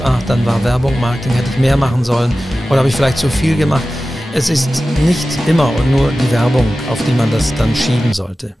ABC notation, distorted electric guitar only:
X:1
M:4/4
L:1/8
Q:1/4=148
K:Dmix
V:1 name="Distorted electric guitar"
F,, G,,2 E,, A,,2 G,, A,, | E,, z2 F,, A,,2 E,,2 | G,,2 E,,2 A,,2 C, D, | [D,A,D] [A,D] [D,A,D] [D,A,D] [D,A,D] [A,D] [D,A,D] [A,D] |
[D,A,D] [A,D] [D,A,D] [D,A,D] [D,A,D] [A,D] [D,A,D] [A,D] |]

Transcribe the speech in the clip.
Ach, dann war Werbung, Marketing, hätte ich mehr machen sollen oder habe ich vielleicht zu viel gemacht. Es ist nicht immer und nur die Werbung, auf die man das dann schieben sollte.